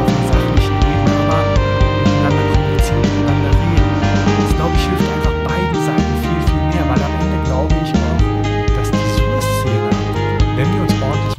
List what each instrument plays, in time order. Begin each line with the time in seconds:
Already playing: transistor combo organ C4 D4 A#4, trumpet G4
0.08 picked electric bass A#1, overdriven electric guitar A#2 D3 F3 C4 D4 A#4, clean electric guitar D4 F4, snare, ride
0.32 picked electric bass A#1, overdriven electric guitar F3 C4 D4 A#4, clean electric guitar D#4 G4, kick, ride
0.56 picked electric bass G1, overdriven electric guitar G2 D3 G3 A#3 D4 G4, transistor combo organ D4 G4 A#4, clean electric guitar D4 G4, trumpet G4, kick, ride
0.82 overdriven electric guitar G3 A#3 D4 G4, clean electric guitar D4 F4, kick, ride
0.94 picked electric bass G1
1.06 picked electric bass G1, overdriven electric guitar G2 D3 G3 A#3 D4 G4, clean electric guitar D4 G4, trumpet D5, snare, ride
1.30 picked electric bass G1, overdriven electric guitar G3 A#3 D4 G4, clean electric guitar G4 A#4, ride
1.56 picked electric bass G1, overdriven electric guitar G3 A#3 D4 G4, trumpet C5, kick, ride
1.80 picked electric bass G1, overdriven electric guitar G3 A#3 D4 G4, clean electric guitar D#4 G4, kick, ride
2.04 picked electric bass G1, overdriven electric guitar G2 D3 G3 A#3 D4 G4, clean electric guitar D4 F4, snare, ride
2.29 picked electric bass G1, overdriven electric guitar G3 A#3 D4 G4, clean electric guitar D#4 G4, trumpet A#4, ride
2.54 picked electric bass G1, overdriven electric guitar G2 D3 G3 A#3 D4 G4, clean electric guitar D4 G4, kick, ride
2.79 overdriven electric guitar G3 A#3 D4 G4, clean electric guitar D4 F4, kick, ride
2.92 picked electric bass G1
3.03 picked electric bass G1, overdriven electric guitar G2 D3 G3 A#3 D4 G4, clean electric guitar D4 G4, snare, ride
3.28 picked electric bass G1, overdriven electric guitar G3 A#3 D4 G4, clean electric guitar G4 A#4, ride
3.52 picked electric bass G1, overdriven electric guitar G3 A#3 D4 G4, kick, ride
3.77 picked electric bass G1, overdriven electric guitar G3 A#3 D4 G4, clean electric guitar D#4 G4, transistor combo organ F5, kick, snare, ride
4.02 picked electric bass G1, overdriven electric guitar G2 D3 G3 A#3 D4 G4, clean electric guitar D4 F4, transistor combo organ G5, snare
4.14 snare
4.26 picked electric bass G1, overdriven electric guitar G3 A#3 D4 G4, clean electric guitar D#4 G4, trumpet G#4, transistor combo organ A#5, snare
4.39 snare
4.51 picked electric bass D#2, clean electric guitar D#4 G4, trumpet G4, kick, crash
4.75 picked electric bass D#2, clean electric guitar D4 F4, kick, closed hi-hat
4.99 picked electric bass D#2, clean electric guitar D#4 G4, trumpet A#4, snare, closed hi-hat
5.24 picked electric bass D#2, clean electric guitar G4 A#4, kick, closed hi-hat
5.49 picked electric bass D#2, trumpet A#4, closed hi-hat
5.74 picked electric bass D#3, clean electric guitar D#4 G4, trumpet G4, snare, closed hi-hat
5.98 picked electric bass D#2, clean electric guitar A#3 F4, snare, closed hi-hat
6.23 picked electric bass D2, clean electric guitar D#4 G4, trumpet F4, closed hi-hat
6.47 picked electric bass D#2, trumpet D#4, clean electric guitar D#4 G4, kick, closed hi-hat
6.72 picked electric bass D#2, clean electric guitar D4 F4, closed hi-hat
6.96 picked electric bass D#2, clean electric guitar D#4 G4, snare, closed hi-hat
7.20 picked electric bass D#2, clean electric guitar G4 A#4, closed hi-hat
7.45 picked electric bass D#2, closed hi-hat
7.70 picked electric bass D#3, clean electric guitar D#4 G4, kick, closed hi-hat
7.94 picked electric bass D#2, clean electric guitar A#3 F4, snare, closed hi-hat
8.19 picked electric bass G#1, clean electric guitar D#4 G4, trumpet G#4, kick, closed hi-hat
8.43 clean electric guitar D#4 G#4, trumpet G#4, closed hi-hat
8.68 picked electric bass G#1, clean electric guitar D#4 G4, kick, closed hi-hat
8.93 picked electric bass G#1, clean electric guitar D#4 G#4, trumpet C5, snare, closed hi-hat
9.17 picked electric bass G#1, clean electric guitar G#4 C5, kick, closed hi-hat
9.41 picked electric bass G#1, trumpet C5, closed hi-hat
9.65 picked electric bass G#2, clean electric guitar F4 G#4, trumpet G#4, closed hi-hat
9.91 picked electric bass G#1, clean electric guitar D#4 G4, snare, closed hi-hat
10.14 picked electric bass G1, clean electric guitar F4 G#4, trumpet A#4, closed hi-hat
10.39 picked electric bass G#1, clean electric guitar D#4 G#4, trumpet G#4, kick, closed hi-hat
10.64 picked electric bass G#1, clean electric guitar D#4 G4, closed hi-hat
10.89 picked electric bass G#1, clean electric guitar D#4 G#4, snare, closed hi-hat
11.13 picked electric bass G#1, clean electric guitar G#4 C5, closed hi-hat